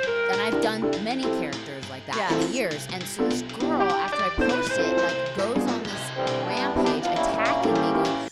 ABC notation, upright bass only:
X:1
M:4/4
L:1/8
Q:"Swing" 1/4=202
K:C
V:1 name="Upright bass" clef=bass
G,,,2 _B,,,2 C,,2 E,,2 | F,,2 A,, z G,,2 F,,2 | D,,2 C,,2 G,,,2 B,,,2 | C,,2 D,,2 E,,2 B,,,2 |
D,,2 C,,2 G,,2 _A,, z | C,2 B,,2 G,,2 E,,2 | A,,,2 _B,,,2 G,,,2 A,,,2 |]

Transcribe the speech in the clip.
And I've done many characters like that in the years. And so this girl, after I post it, like goes on this rampage attacking me, going,